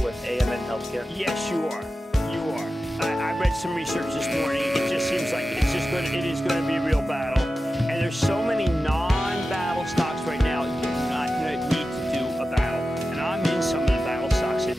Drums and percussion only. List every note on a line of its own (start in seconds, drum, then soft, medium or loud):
0.40 kick medium
0.40 closed hi-hat medium
0.84 closed hi-hat medium
1.27 cross-stick medium
1.27 closed hi-hat medium
1.71 closed hi-hat medium
2.14 kick loud
2.14 closed hi-hat medium
2.58 closed hi-hat medium
3.02 cross-stick medium
3.02 closed hi-hat medium
3.45 kick medium
3.45 closed hi-hat medium
3.87 closed hi-hat medium
4.31 closed hi-hat medium
4.75 cross-stick loud
4.75 closed hi-hat medium
5.18 closed hi-hat medium
5.62 kick loud
5.62 closed hi-hat medium
6.06 closed hi-hat medium
6.49 cross-stick loud
6.49 closed hi-hat medium
6.93 kick medium
6.93 closed hi-hat medium
7.36 kick medium
7.36 snare medium
7.80 high tom medium
8.01 high tom medium
8.23 mid tom medium
8.67 floor tom medium
8.88 floor tom medium
9.10 kick loud
9.10 crash medium
9.54 ride medium
9.98 snare loud
9.98 ride medium
10.41 kick medium
10.41 ride soft
10.83 ride medium
11.27 ride medium
11.71 snare loud
11.71 ride medium
12.14 ride medium
12.57 kick loud
12.57 ride medium
13.01 ride medium
13.45 snare loud
13.45 ride medium
13.88 kick medium
13.88 ride medium
14.31 kick medium
14.31 ride medium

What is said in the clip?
with AMN Healthcare? Yes, you are. You are. I, I, read some research this morning. It just seems like it's just going. To, it is going to be a real battle, and there's so many non-battle stocks right now. You do not need to do a battle, and I'm in some of the battle stocks, and